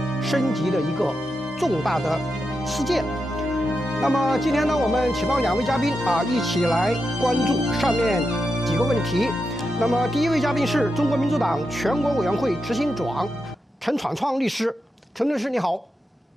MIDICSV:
0, 0, Header, 1, 11, 480
1, 0, Start_track
1, 0, Tempo, 699301
1, 1123, Time_signature, 3, 2, 24, 8
1, 1123, Tempo, 660793
1, 3043, Tempo, 689655
1, 4483, Tempo, 652174
1, 7363, Tempo, 681818
1, 7843, Tempo, 723764
1, 9569, End_track
2, 0, Start_track
2, 0, Title_t, "Violin section"
2, 0, Program_c, 0, 48
2, 0, Note_on_c, 0, 75, 81
2, 162, Note_off_c, 0, 75, 0
2, 168, Note_on_c, 0, 77, 75
2, 402, Note_on_c, 0, 79, 67
2, 405, Note_off_c, 0, 77, 0
2, 647, Note_off_c, 0, 79, 0
2, 651, Note_on_c, 0, 84, 78
2, 1122, Note_off_c, 0, 84, 0
2, 1123, Note_on_c, 0, 77, 87
2, 1615, Note_off_c, 0, 77, 0
2, 1621, Note_on_c, 0, 75, 80
2, 1739, Note_on_c, 0, 79, 80
2, 1740, Note_off_c, 0, 75, 0
2, 2098, Note_off_c, 0, 79, 0
2, 2102, Note_on_c, 0, 77, 76
2, 2568, Note_on_c, 0, 75, 88
2, 2570, Note_off_c, 0, 77, 0
2, 3033, Note_off_c, 0, 75, 0
2, 3051, Note_on_c, 0, 77, 82
2, 3285, Note_on_c, 0, 79, 83
2, 3289, Note_off_c, 0, 77, 0
2, 3526, Note_off_c, 0, 79, 0
2, 3539, Note_on_c, 0, 84, 98
2, 4001, Note_off_c, 0, 84, 0
2, 4003, Note_on_c, 0, 82, 99
2, 4476, Note_on_c, 0, 89, 98
2, 4486, Note_off_c, 0, 82, 0
2, 4967, Note_off_c, 0, 89, 0
2, 4973, Note_on_c, 0, 91, 99
2, 5448, Note_off_c, 0, 91, 0
2, 5450, Note_on_c, 0, 89, 101
2, 5926, Note_off_c, 0, 89, 0
2, 5931, Note_on_c, 0, 86, 91
2, 6400, Note_off_c, 0, 86, 0
2, 6402, Note_on_c, 0, 82, 89
2, 6878, Note_off_c, 0, 82, 0
2, 6881, Note_on_c, 0, 79, 82
2, 7366, Note_off_c, 0, 79, 0
2, 7384, Note_on_c, 0, 77, 69
2, 7490, Note_off_c, 0, 77, 0
2, 7495, Note_on_c, 0, 80, 67
2, 7840, Note_on_c, 0, 82, 55
2, 7849, Note_off_c, 0, 80, 0
2, 8317, Note_off_c, 0, 82, 0
2, 8318, Note_on_c, 0, 79, 59
2, 9264, Note_off_c, 0, 79, 0
2, 9294, Note_on_c, 0, 79, 51
2, 9569, Note_off_c, 0, 79, 0
2, 9569, End_track
3, 0, Start_track
3, 0, Title_t, "Oboe"
3, 0, Program_c, 1, 68
3, 0, Note_on_c, 1, 74, 58
3, 1096, Note_off_c, 1, 74, 0
3, 1126, Note_on_c, 1, 72, 60
3, 3882, Note_off_c, 1, 72, 0
3, 4000, Note_on_c, 1, 72, 65
3, 4108, Note_off_c, 1, 72, 0
3, 4241, Note_on_c, 1, 72, 64
3, 4350, Note_off_c, 1, 72, 0
3, 4488, Note_on_c, 1, 72, 67
3, 4598, Note_off_c, 1, 72, 0
3, 4738, Note_on_c, 1, 72, 58
3, 4844, Note_off_c, 1, 72, 0
3, 4985, Note_on_c, 1, 72, 64
3, 5089, Note_off_c, 1, 72, 0
3, 5218, Note_on_c, 1, 72, 60
3, 5323, Note_off_c, 1, 72, 0
3, 5455, Note_on_c, 1, 72, 67
3, 5561, Note_off_c, 1, 72, 0
3, 5699, Note_on_c, 1, 72, 59
3, 5803, Note_off_c, 1, 72, 0
3, 5930, Note_on_c, 1, 72, 62
3, 6035, Note_off_c, 1, 72, 0
3, 6153, Note_on_c, 1, 72, 53
3, 6261, Note_off_c, 1, 72, 0
3, 6392, Note_on_c, 1, 72, 59
3, 6500, Note_off_c, 1, 72, 0
3, 6632, Note_on_c, 1, 72, 54
3, 6741, Note_off_c, 1, 72, 0
3, 6881, Note_on_c, 1, 75, 56
3, 7337, Note_off_c, 1, 75, 0
3, 7364, Note_on_c, 1, 75, 52
3, 7834, Note_off_c, 1, 75, 0
3, 7848, Note_on_c, 1, 75, 48
3, 8311, Note_off_c, 1, 75, 0
3, 8325, Note_on_c, 1, 75, 47
3, 9516, Note_off_c, 1, 75, 0
3, 9569, End_track
4, 0, Start_track
4, 0, Title_t, "Violin section"
4, 0, Program_c, 2, 48
4, 0, Note_on_c, 2, 63, 67
4, 152, Note_on_c, 2, 65, 64
4, 163, Note_off_c, 2, 63, 0
4, 398, Note_on_c, 2, 67, 68
4, 402, Note_off_c, 2, 65, 0
4, 644, Note_on_c, 2, 72, 70
4, 650, Note_off_c, 2, 67, 0
4, 1119, Note_off_c, 2, 72, 0
4, 1129, Note_on_c, 2, 65, 81
4, 1603, Note_on_c, 2, 63, 67
4, 1608, Note_off_c, 2, 65, 0
4, 1731, Note_off_c, 2, 63, 0
4, 1735, Note_on_c, 2, 67, 70
4, 2089, Note_off_c, 2, 67, 0
4, 2098, Note_on_c, 2, 65, 66
4, 2568, Note_off_c, 2, 65, 0
4, 2581, Note_on_c, 2, 63, 83
4, 3049, Note_off_c, 2, 63, 0
4, 3049, Note_on_c, 2, 65, 71
4, 3285, Note_on_c, 2, 67, 77
4, 3288, Note_off_c, 2, 65, 0
4, 3531, Note_off_c, 2, 67, 0
4, 3544, Note_on_c, 2, 72, 89
4, 3985, Note_on_c, 2, 70, 96
4, 4004, Note_off_c, 2, 72, 0
4, 4467, Note_off_c, 2, 70, 0
4, 4480, Note_on_c, 2, 77, 82
4, 4969, Note_off_c, 2, 77, 0
4, 4971, Note_on_c, 2, 79, 100
4, 5442, Note_on_c, 2, 77, 96
4, 5447, Note_off_c, 2, 79, 0
4, 5912, Note_off_c, 2, 77, 0
4, 5932, Note_on_c, 2, 74, 80
4, 6400, Note_off_c, 2, 74, 0
4, 6403, Note_on_c, 2, 70, 84
4, 6868, Note_on_c, 2, 67, 76
4, 6878, Note_off_c, 2, 70, 0
4, 7350, Note_off_c, 2, 67, 0
4, 7356, Note_on_c, 2, 65, 61
4, 7479, Note_off_c, 2, 65, 0
4, 7490, Note_on_c, 2, 68, 65
4, 7847, Note_off_c, 2, 68, 0
4, 7847, Note_on_c, 2, 70, 52
4, 8320, Note_off_c, 2, 70, 0
4, 8331, Note_on_c, 2, 67, 57
4, 9271, Note_off_c, 2, 67, 0
4, 9288, Note_on_c, 2, 79, 44
4, 9569, Note_off_c, 2, 79, 0
4, 9569, End_track
5, 0, Start_track
5, 0, Title_t, "Grand piano"
5, 0, Program_c, 3, 0
5, 0, Control_c, 3, 64, 127
5, 0, Note_on_c, 3, 36, 52
5, 0, Note_on_c, 3, 67, 47
5, 0, Note_on_c, 3, 72, 43
5, 39, Note_on_c, 3, 63, 41
5, 116, Note_off_c, 3, 67, 0
5, 152, Note_on_c, 3, 55, 42
5, 231, Note_off_c, 3, 63, 0
5, 274, Note_on_c, 3, 63, 44
5, 352, Note_off_c, 3, 55, 0
5, 413, Note_on_c, 3, 55, 42
5, 478, Note_off_c, 3, 63, 0
5, 541, Note_off_c, 3, 72, 0
5, 541, Note_on_c, 3, 72, 46
5, 608, Note_off_c, 3, 55, 0
5, 661, Note_on_c, 3, 67, 50
5, 731, Note_off_c, 3, 72, 0
5, 771, Note_on_c, 3, 63, 44
5, 848, Note_off_c, 3, 67, 0
5, 899, Note_on_c, 3, 55, 46
5, 960, Note_off_c, 3, 63, 0
5, 1081, Note_off_c, 3, 55, 0
5, 1097, Note_off_c, 3, 36, 0
5, 1124, Note_on_c, 3, 36, 50
5, 1137, Control_c, 3, 64, 0
5, 1241, Note_on_c, 3, 72, 43
5, 1243, Control_c, 3, 64, 127
5, 1369, Note_on_c, 3, 68, 50
5, 1441, Note_off_c, 3, 72, 0
5, 1492, Note_on_c, 3, 63, 46
5, 1566, Note_off_c, 3, 68, 0
5, 1620, Note_on_c, 3, 56, 44
5, 1689, Note_off_c, 3, 63, 0
5, 1748, Note_on_c, 3, 63, 49
5, 1812, Note_off_c, 3, 56, 0
5, 1869, Note_on_c, 3, 56, 50
5, 1936, Note_off_c, 3, 63, 0
5, 1979, Note_on_c, 3, 72, 45
5, 2055, Note_off_c, 3, 56, 0
5, 2095, Note_on_c, 3, 68, 56
5, 2168, Note_off_c, 3, 72, 0
5, 2222, Note_on_c, 3, 63, 49
5, 2285, Note_off_c, 3, 68, 0
5, 2337, Note_on_c, 3, 56, 52
5, 2406, Note_off_c, 3, 63, 0
5, 2453, Note_on_c, 3, 63, 47
5, 2523, Note_off_c, 3, 56, 0
5, 2539, Note_off_c, 3, 36, 0
5, 2578, Note_on_c, 3, 36, 61
5, 2581, Control_c, 3, 64, 0
5, 2640, Note_off_c, 3, 63, 0
5, 2682, Control_c, 3, 64, 127
5, 2686, Note_on_c, 3, 72, 49
5, 2811, Note_on_c, 3, 68, 56
5, 2875, Note_off_c, 3, 72, 0
5, 2934, Note_on_c, 3, 63, 49
5, 2998, Note_off_c, 3, 68, 0
5, 3062, Note_on_c, 3, 56, 46
5, 3119, Note_off_c, 3, 63, 0
5, 3181, Note_on_c, 3, 63, 55
5, 3245, Note_off_c, 3, 56, 0
5, 3291, Note_on_c, 3, 56, 51
5, 3370, Note_off_c, 3, 63, 0
5, 3425, Note_on_c, 3, 72, 51
5, 3486, Note_off_c, 3, 56, 0
5, 3539, Note_on_c, 3, 68, 61
5, 3610, Note_off_c, 3, 72, 0
5, 3659, Note_on_c, 3, 63, 52
5, 3723, Note_off_c, 3, 68, 0
5, 3775, Note_on_c, 3, 56, 57
5, 3839, Note_off_c, 3, 63, 0
5, 3887, Note_on_c, 3, 63, 51
5, 3955, Note_off_c, 3, 56, 0
5, 3974, Note_off_c, 3, 36, 0
5, 3998, Note_on_c, 3, 34, 60
5, 4000, Note_off_c, 3, 63, 0
5, 4009, Control_c, 3, 64, 0
5, 4126, Note_on_c, 3, 72, 51
5, 4127, Control_c, 3, 64, 127
5, 4241, Note_on_c, 3, 65, 59
5, 4318, Note_off_c, 3, 72, 0
5, 4372, Note_on_c, 3, 62, 47
5, 4436, Note_off_c, 3, 65, 0
5, 4495, Note_on_c, 3, 53, 49
5, 4563, Note_off_c, 3, 62, 0
5, 4617, Note_on_c, 3, 62, 51
5, 4687, Note_off_c, 3, 53, 0
5, 4739, Note_on_c, 3, 53, 47
5, 4807, Note_off_c, 3, 62, 0
5, 4865, Note_on_c, 3, 72, 49
5, 4928, Note_off_c, 3, 53, 0
5, 4974, Note_on_c, 3, 65, 62
5, 5050, Note_off_c, 3, 72, 0
5, 5104, Note_on_c, 3, 62, 49
5, 5163, Note_off_c, 3, 65, 0
5, 5232, Note_on_c, 3, 53, 58
5, 5287, Note_off_c, 3, 62, 0
5, 5354, Note_on_c, 3, 62, 52
5, 5411, Note_off_c, 3, 53, 0
5, 5418, Note_off_c, 3, 34, 0
5, 5461, Control_c, 3, 64, 0
5, 5470, Note_on_c, 3, 34, 62
5, 5532, Note_off_c, 3, 62, 0
5, 5557, Control_c, 3, 64, 127
5, 5592, Note_on_c, 3, 72, 51
5, 5714, Note_on_c, 3, 65, 57
5, 5771, Note_off_c, 3, 72, 0
5, 5834, Note_on_c, 3, 62, 49
5, 5890, Note_off_c, 3, 65, 0
5, 5965, Note_on_c, 3, 53, 49
5, 6009, Note_off_c, 3, 62, 0
5, 6069, Note_on_c, 3, 62, 51
5, 6133, Note_off_c, 3, 53, 0
5, 6184, Note_on_c, 3, 53, 49
5, 6244, Note_off_c, 3, 62, 0
5, 6310, Note_on_c, 3, 72, 50
5, 6361, Note_off_c, 3, 53, 0
5, 6417, Note_on_c, 3, 65, 55
5, 6484, Note_off_c, 3, 72, 0
5, 6542, Note_on_c, 3, 62, 52
5, 6597, Note_off_c, 3, 65, 0
5, 6660, Note_on_c, 3, 53, 49
5, 6720, Note_off_c, 3, 62, 0
5, 6771, Note_on_c, 3, 62, 42
5, 6839, Note_off_c, 3, 53, 0
5, 6857, Note_off_c, 3, 34, 0
5, 6883, Note_off_c, 3, 62, 0
5, 6889, Control_c, 3, 64, 0
5, 6894, Note_on_c, 3, 34, 55
5, 6987, Control_c, 3, 64, 127
5, 7006, Note_on_c, 3, 70, 41
5, 7130, Note_on_c, 3, 65, 49
5, 7195, Note_off_c, 3, 70, 0
5, 7265, Note_on_c, 3, 63, 42
5, 7320, Note_off_c, 3, 65, 0
5, 7378, Note_on_c, 3, 53, 37
5, 7447, Note_off_c, 3, 63, 0
5, 7496, Note_on_c, 3, 63, 43
5, 7561, Note_off_c, 3, 53, 0
5, 7619, Note_on_c, 3, 53, 37
5, 7681, Note_off_c, 3, 63, 0
5, 7729, Note_on_c, 3, 70, 38
5, 7804, Note_off_c, 3, 53, 0
5, 7844, Note_on_c, 3, 65, 40
5, 7916, Note_off_c, 3, 70, 0
5, 7956, Note_on_c, 3, 63, 36
5, 8030, Note_off_c, 3, 65, 0
5, 8074, Note_on_c, 3, 53, 37
5, 8147, Note_off_c, 3, 63, 0
5, 8204, Note_on_c, 3, 63, 34
5, 8268, Note_off_c, 3, 53, 0
5, 8300, Note_off_c, 3, 34, 0
5, 8317, Note_on_c, 3, 34, 40
5, 8332, Control_c, 3, 64, 0
5, 8395, Note_off_c, 3, 63, 0
5, 8453, Control_c, 3, 64, 127
5, 8453, Note_on_c, 3, 70, 30
5, 8574, Note_on_c, 3, 65, 38
5, 8640, Note_off_c, 3, 70, 0
5, 8692, Note_on_c, 3, 63, 33
5, 8761, Note_off_c, 3, 65, 0
5, 8825, Note_on_c, 3, 53, 27
5, 8879, Note_off_c, 3, 63, 0
5, 8941, Note_on_c, 3, 63, 32
5, 9006, Note_off_c, 3, 53, 0
5, 9059, Note_on_c, 3, 53, 29
5, 9124, Note_off_c, 3, 63, 0
5, 9180, Note_on_c, 3, 70, 29
5, 9244, Note_off_c, 3, 53, 0
5, 9364, Note_off_c, 3, 70, 0
5, 9416, Note_on_c, 3, 63, 31
5, 9542, Note_on_c, 3, 53, 29
5, 9569, Note_off_c, 3, 34, 0
5, 9569, Note_off_c, 3, 53, 0
5, 9569, Note_off_c, 3, 63, 0
5, 9569, End_track
6, 0, Start_track
6, 0, Title_t, "Harp"
6, 0, Program_c, 4, 46
6, 0, Note_on_c, 4, 48, 54
6, 0, Note_on_c, 4, 55, 44
6, 0, Note_on_c, 4, 60, 45
6, 0, Note_on_c, 4, 63, 43
6, 0, Note_on_c, 4, 67, 51
6, 0, Note_on_c, 4, 79, 48
6, 0, Note_on_c, 4, 84, 51
6, 47, Note_on_c, 4, 72, 43
6, 159, Note_off_c, 4, 67, 0
6, 168, Note_on_c, 4, 67, 49
6, 403, Note_off_c, 4, 84, 0
6, 411, Note_on_c, 4, 84, 53
6, 651, Note_off_c, 4, 67, 0
6, 660, Note_on_c, 4, 67, 49
6, 769, Note_off_c, 4, 63, 0
6, 777, Note_on_c, 4, 63, 44
6, 892, Note_off_c, 4, 55, 0
6, 900, Note_on_c, 4, 55, 45
6, 1003, Note_off_c, 4, 60, 0
6, 1012, Note_on_c, 4, 60, 45
6, 1114, Note_off_c, 4, 48, 0
6, 1123, Note_on_c, 4, 48, 60
6, 1146, Note_off_c, 4, 67, 0
6, 1148, Note_off_c, 4, 55, 0
6, 1233, Note_off_c, 4, 60, 0
6, 1242, Note_on_c, 4, 60, 42
6, 1355, Note_off_c, 4, 63, 0
6, 1364, Note_on_c, 4, 63, 51
6, 1480, Note_off_c, 4, 72, 0
6, 1489, Note_on_c, 4, 72, 47
6, 1591, Note_off_c, 4, 79, 0
6, 1605, Note_on_c, 4, 65, 52
6, 1729, Note_on_c, 4, 75, 52
6, 1844, Note_off_c, 4, 84, 0
6, 1853, Note_on_c, 4, 84, 56
6, 1965, Note_off_c, 4, 75, 0
6, 1974, Note_on_c, 4, 75, 51
6, 2209, Note_off_c, 4, 63, 0
6, 2218, Note_on_c, 4, 63, 47
6, 2337, Note_on_c, 4, 56, 53
6, 2441, Note_off_c, 4, 60, 0
6, 2450, Note_on_c, 4, 60, 57
6, 2559, Note_off_c, 4, 48, 0
6, 2568, Note_on_c, 4, 48, 63
6, 2677, Note_off_c, 4, 56, 0
6, 2686, Note_on_c, 4, 56, 50
6, 2799, Note_off_c, 4, 63, 0
6, 2808, Note_on_c, 4, 63, 56
6, 2918, Note_off_c, 4, 72, 0
6, 2926, Note_on_c, 4, 72, 53
6, 3159, Note_off_c, 4, 75, 0
6, 3167, Note_on_c, 4, 75, 61
6, 3285, Note_off_c, 4, 84, 0
6, 3294, Note_on_c, 4, 84, 68
6, 3409, Note_off_c, 4, 75, 0
6, 3418, Note_on_c, 4, 75, 64
6, 3545, Note_on_c, 4, 68, 63
6, 3650, Note_off_c, 4, 63, 0
6, 3659, Note_on_c, 4, 63, 56
6, 3770, Note_off_c, 4, 56, 0
6, 3778, Note_on_c, 4, 56, 53
6, 3886, Note_off_c, 4, 60, 0
6, 3894, Note_on_c, 4, 60, 58
6, 4007, Note_on_c, 4, 46, 76
6, 4011, Note_off_c, 4, 65, 0
6, 4016, Note_off_c, 4, 48, 0
6, 4020, Note_off_c, 4, 75, 0
6, 4021, Note_off_c, 4, 63, 0
6, 4023, Note_off_c, 4, 56, 0
6, 4023, Note_off_c, 4, 68, 0
6, 4129, Note_on_c, 4, 58, 47
6, 4248, Note_on_c, 4, 62, 58
6, 4363, Note_off_c, 4, 72, 0
6, 4371, Note_on_c, 4, 72, 53
6, 4490, Note_on_c, 4, 65, 54
6, 4608, Note_on_c, 4, 74, 61
6, 4728, Note_off_c, 4, 84, 0
6, 4736, Note_on_c, 4, 84, 64
6, 4859, Note_off_c, 4, 74, 0
6, 4868, Note_on_c, 4, 74, 62
6, 4975, Note_off_c, 4, 65, 0
6, 4983, Note_on_c, 4, 65, 64
6, 5092, Note_off_c, 4, 62, 0
6, 5101, Note_on_c, 4, 62, 56
6, 5217, Note_on_c, 4, 53, 57
6, 5330, Note_off_c, 4, 58, 0
6, 5339, Note_on_c, 4, 58, 55
6, 5453, Note_off_c, 4, 46, 0
6, 5462, Note_on_c, 4, 46, 74
6, 5574, Note_off_c, 4, 53, 0
6, 5583, Note_on_c, 4, 53, 45
6, 5687, Note_off_c, 4, 62, 0
6, 5696, Note_on_c, 4, 62, 54
6, 5810, Note_off_c, 4, 72, 0
6, 5819, Note_on_c, 4, 72, 52
6, 5928, Note_off_c, 4, 65, 0
6, 5937, Note_on_c, 4, 65, 55
6, 6044, Note_off_c, 4, 74, 0
6, 6053, Note_on_c, 4, 74, 61
6, 6164, Note_off_c, 4, 84, 0
6, 6172, Note_on_c, 4, 84, 62
6, 6276, Note_off_c, 4, 74, 0
6, 6285, Note_on_c, 4, 74, 53
6, 6394, Note_off_c, 4, 65, 0
6, 6403, Note_on_c, 4, 65, 58
6, 6510, Note_off_c, 4, 62, 0
6, 6519, Note_on_c, 4, 62, 47
6, 6630, Note_off_c, 4, 53, 0
6, 6639, Note_on_c, 4, 53, 51
6, 6731, Note_off_c, 4, 60, 0
6, 6751, Note_off_c, 4, 58, 0
6, 6760, Note_on_c, 4, 58, 49
6, 6862, Note_off_c, 4, 46, 0
6, 6871, Note_on_c, 4, 46, 64
6, 6896, Note_off_c, 4, 62, 0
6, 6898, Note_off_c, 4, 74, 0
6, 6900, Note_off_c, 4, 84, 0
6, 6901, Note_off_c, 4, 72, 0
6, 6984, Note_off_c, 4, 58, 0
6, 6993, Note_on_c, 4, 58, 43
6, 7121, Note_on_c, 4, 63, 46
6, 7243, Note_on_c, 4, 70, 40
6, 7356, Note_off_c, 4, 65, 0
6, 7365, Note_on_c, 4, 65, 47
6, 7481, Note_on_c, 4, 75, 45
6, 7597, Note_on_c, 4, 82, 48
6, 7718, Note_off_c, 4, 75, 0
6, 7726, Note_on_c, 4, 75, 46
6, 7836, Note_off_c, 4, 65, 0
6, 7845, Note_on_c, 4, 65, 38
6, 7955, Note_off_c, 4, 63, 0
6, 7963, Note_on_c, 4, 63, 38
6, 8074, Note_off_c, 4, 53, 0
6, 8082, Note_on_c, 4, 53, 37
6, 8191, Note_off_c, 4, 58, 0
6, 8199, Note_on_c, 4, 58, 35
6, 8317, Note_off_c, 4, 46, 0
6, 8325, Note_on_c, 4, 46, 46
6, 8436, Note_off_c, 4, 53, 0
6, 8444, Note_on_c, 4, 53, 28
6, 8562, Note_off_c, 4, 63, 0
6, 8682, Note_off_c, 4, 70, 0
6, 8690, Note_on_c, 4, 70, 31
6, 8800, Note_off_c, 4, 65, 0
6, 8808, Note_on_c, 4, 65, 33
6, 8929, Note_on_c, 4, 77, 36
6, 9042, Note_off_c, 4, 82, 0
6, 9050, Note_on_c, 4, 82, 36
6, 9279, Note_off_c, 4, 65, 0
6, 9287, Note_on_c, 4, 65, 35
6, 9405, Note_on_c, 4, 51, 31
6, 9517, Note_off_c, 4, 53, 0
6, 9525, Note_on_c, 4, 53, 32
6, 9569, Note_off_c, 4, 46, 0
6, 9569, Note_off_c, 4, 51, 0
6, 9569, Note_off_c, 4, 53, 0
6, 9569, Note_off_c, 4, 58, 0
6, 9569, Note_off_c, 4, 65, 0
6, 9569, Note_off_c, 4, 70, 0
6, 9569, Note_off_c, 4, 75, 0
6, 9569, Note_off_c, 4, 77, 0
6, 9569, Note_off_c, 4, 82, 0
6, 9569, End_track
7, 0, Start_track
7, 0, Title_t, "Viola section"
7, 0, Program_c, 5, 48
7, 0, Note_on_c, 5, 60, 60
7, 0, Note_on_c, 5, 63, 61
7, 1093, Note_off_c, 5, 63, 0
7, 1094, Note_off_c, 5, 60, 0
7, 1126, Note_on_c, 5, 60, 70
7, 1129, Note_on_c, 5, 63, 62
7, 3971, Note_off_c, 5, 60, 0
7, 3972, Note_off_c, 5, 63, 0
7, 4005, Note_on_c, 5, 60, 69
7, 4008, Note_on_c, 5, 62, 77
7, 6849, Note_off_c, 5, 60, 0
7, 6851, Note_off_c, 5, 62, 0
7, 6875, Note_on_c, 5, 65, 64
7, 6879, Note_on_c, 5, 63, 59
7, 9569, Note_off_c, 5, 63, 0
7, 9569, Note_off_c, 5, 65, 0
7, 9569, End_track
8, 0, Start_track
8, 0, Title_t, "Clarinet"
8, 0, Program_c, 6, 71
8, 0, Note_on_c, 6, 63, 57
8, 1102, Note_off_c, 6, 63, 0
8, 1127, Note_on_c, 6, 63, 63
8, 3882, Note_off_c, 6, 63, 0
8, 4000, Note_on_c, 6, 62, 65
8, 4108, Note_off_c, 6, 62, 0
8, 4243, Note_on_c, 6, 62, 56
8, 4352, Note_off_c, 6, 62, 0
8, 4498, Note_on_c, 6, 62, 56
8, 4606, Note_off_c, 6, 62, 0
8, 4748, Note_on_c, 6, 62, 61
8, 4853, Note_off_c, 6, 62, 0
8, 4973, Note_on_c, 6, 62, 63
8, 5079, Note_off_c, 6, 62, 0
8, 5216, Note_on_c, 6, 62, 61
8, 5322, Note_off_c, 6, 62, 0
8, 5445, Note_on_c, 6, 62, 72
8, 5553, Note_off_c, 6, 62, 0
8, 5697, Note_on_c, 6, 62, 58
8, 5802, Note_off_c, 6, 62, 0
8, 5939, Note_on_c, 6, 62, 58
8, 6042, Note_off_c, 6, 62, 0
8, 6183, Note_on_c, 6, 62, 60
8, 6284, Note_off_c, 6, 62, 0
8, 6405, Note_on_c, 6, 62, 59
8, 6511, Note_off_c, 6, 62, 0
8, 6646, Note_on_c, 6, 62, 55
8, 6751, Note_off_c, 6, 62, 0
8, 6877, Note_on_c, 6, 65, 55
8, 7335, Note_off_c, 6, 65, 0
8, 7362, Note_on_c, 6, 65, 50
8, 7831, Note_off_c, 6, 65, 0
8, 7836, Note_on_c, 6, 65, 51
8, 8305, Note_off_c, 6, 65, 0
8, 8321, Note_on_c, 6, 65, 45
8, 9513, Note_off_c, 6, 65, 0
8, 9569, End_track
9, 0, Start_track
9, 0, Title_t, "French horn section"
9, 0, Program_c, 7, 60
9, 0, Note_on_c, 7, 55, 68
9, 0, Note_on_c, 7, 63, 71
9, 1096, Note_off_c, 7, 55, 0
9, 1097, Note_off_c, 7, 63, 0
9, 1132, Note_on_c, 7, 56, 67
9, 1138, Note_on_c, 7, 63, 77
9, 3890, Note_off_c, 7, 56, 0
9, 3890, Note_off_c, 7, 63, 0
9, 4008, Note_on_c, 7, 53, 87
9, 4012, Note_on_c, 7, 62, 88
9, 6851, Note_off_c, 7, 53, 0
9, 6853, Note_off_c, 7, 62, 0
9, 6882, Note_on_c, 7, 63, 77
9, 6885, Note_on_c, 7, 53, 75
9, 9513, Note_off_c, 7, 63, 0
9, 9514, Note_off_c, 7, 53, 0
9, 9569, End_track
10, 0, Start_track
10, 0, Title_t, "Cello section"
10, 0, Program_c, 8, 48
10, 0, Note_on_c, 8, 48, 62
10, 1099, Note_off_c, 8, 48, 0
10, 1119, Note_on_c, 8, 48, 68
10, 3967, Note_off_c, 8, 48, 0
10, 4003, Note_on_c, 8, 46, 74
10, 6874, Note_off_c, 8, 46, 0
10, 6883, Note_on_c, 8, 46, 66
10, 9261, Note_off_c, 8, 46, 0
10, 9294, Note_on_c, 8, 55, 45
10, 9569, Note_off_c, 8, 55, 0
10, 9569, End_track
11, 0, Start_track
11, 0, Title_t, "Double bass section"
11, 0, Program_c, 10, 48
11, 0, Note_on_c, 10, 36, 56
11, 1095, Note_off_c, 10, 36, 0
11, 1117, Note_on_c, 10, 36, 62
11, 3966, Note_off_c, 10, 36, 0
11, 4003, Note_on_c, 10, 34, 71
11, 6872, Note_off_c, 10, 34, 0
11, 6881, Note_on_c, 10, 34, 63
11, 9569, Note_off_c, 10, 34, 0
11, 9569, End_track
0, 0, End_of_file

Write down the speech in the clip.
升级的一个重大的事件？那么今天呢，我们请到两位嘉宾啊，一起来关注上面几个问题。那么第一位嘉宾是中国民主党全国委员会执行长陈闯创律师，陈律师你好。